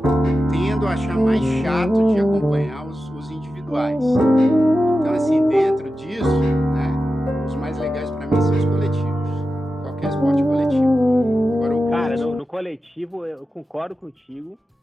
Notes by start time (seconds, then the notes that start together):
0.04 D2 D3 C4 F4 A4
1.11 A3
1.38 C3
1.62 F3
1.89 A3
2.15 G3
2.41 D3
3.70 D4
3.99 B3
4.15 A2 G3 C4 D#4
4.20 C4 A4
4.49 D#4
4.74 F4
5.01 D4
5.27 D#4
5.53 G4
6.21 D2 D3 C4 F#4
6.25 A#4
7.27 C5
7.80 D5
8.31 G2 D3 A#3 F4 A4
10.02 D3 G3 D4 G4
10.20 C#4
10.45 D4
10.71 C4
10.96 B3
11.23 A3
11.49 A#3